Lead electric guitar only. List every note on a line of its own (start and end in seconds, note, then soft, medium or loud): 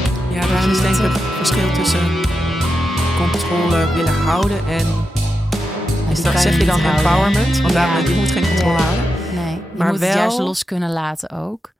0.43 0.79 D5 medium
0.43 0.78 F#5 medium
0.81 1.14 D5 medium
0.81 1.16 F#5 medium
1.17 1.50 D5 medium
1.17 1.52 F#5 medium
1.54 1.87 B4 medium
1.54 1.89 E5 medium
1.90 2.23 B4 medium
1.90 2.24 E5 medium
2.26 2.59 B4 medium
2.26 2.61 E5 medium
2.63 2.96 B4 medium
2.63 2.98 D5 medium
2.98 3.31 B4 medium
2.98 3.33 D5 medium
3.33 3.67 B4 medium
3.33 3.69 D5 medium
3.72 4.41 E5 medium
6.26 6.61 F#5 medium
6.26 6.61 B5 medium
6.61 6.95 G5 medium
6.61 6.97 B5 medium
7.00 7.32 G5 medium
7.00 7.34 B5 medium
7.37 7.69 G5 medium
7.37 7.70 C6 medium
7.71 8.04 G5 medium
7.71 8.06 C6 medium
8.08 8.41 G5 medium
8.08 8.43 C6 medium
8.44 8.79 B5 loud